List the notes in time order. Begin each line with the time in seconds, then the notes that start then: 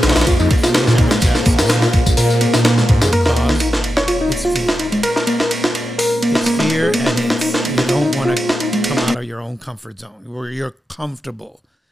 Already playing: A#3 G#4 C5 F5
0.03 A#1, snare, ride
0.09 snare, ride
0.16 A#1, snare, ride, tambourine
0.21 snare, ride
0.27 F2 F4, kick, ride, tambourine
0.40 F2 D#4, tambourine
0.51 kick, ride
0.63 F4, snare, tambourine
0.74 snare, ride, tambourine
0.87 A#2, snare, tambourine
0.98 D#4, kick, ride
1.11 G#3, snare, tambourine
1.22 A#1, kick, ride, tambourine
1.35 snare, tambourine
1.46 A#1 A#3, kick, ride
1.59 A#2 A#4, snare, tambourine
1.70 snare, ride, tambourine
1.82 F4, snare, tambourine
1.93 A#1, kick, ride
2.06 A#1, kick, tambourine
2.17 A#2 A#4, open hi-hat, tambourine
2.30 tambourine
2.41 A#3, ride
2.54 A#2, snare, tambourine
2.65 A#3, snare, ride, tambourine
2.78 G#3, snare, tambourine
2.89 G#2, kick, ride
3.02 F2 G#4, snare, tambourine
3.12 A#3 G#4 A#4 C5 C#5, ride, sub drop
3.26 A#4, snare
3.36 A#3, ride
3.49 snare
3.60 D#4, ride
3.73 snare
3.84 ride
3.97 C#5, snare
4.08 F4, ride
4.21 D#4
4.32 ride
4.45 F4
4.56 ride
4.69 snare
4.79 D#4, ride
4.92 G#3, ride
5.03 A#4, ride
5.16 A#4, snare
5.27 A#3, ride
5.40 A#4, snare
5.51 ride
5.64 F4, snare
5.75 ride
5.98 A#4, open hi-hat
6.22 A#3, ride
6.35 snare
6.46 A#3, ride
6.59 G#3, snare
6.70 ride
6.82 G#4
6.93 A#3 F5, ride
7.06 snare
7.17 A#3, ride
7.30 snare
7.41 D#4, ride
7.54 snare
7.65 ride
7.78 snare
7.89 F4, ride
8.01 D#4
8.13 ride
8.25 F4
8.37 ride
8.49 snare
8.60 D#4, ride
8.73 G#3, ride
8.84 ride
8.97 snare
9.08 A#3, ride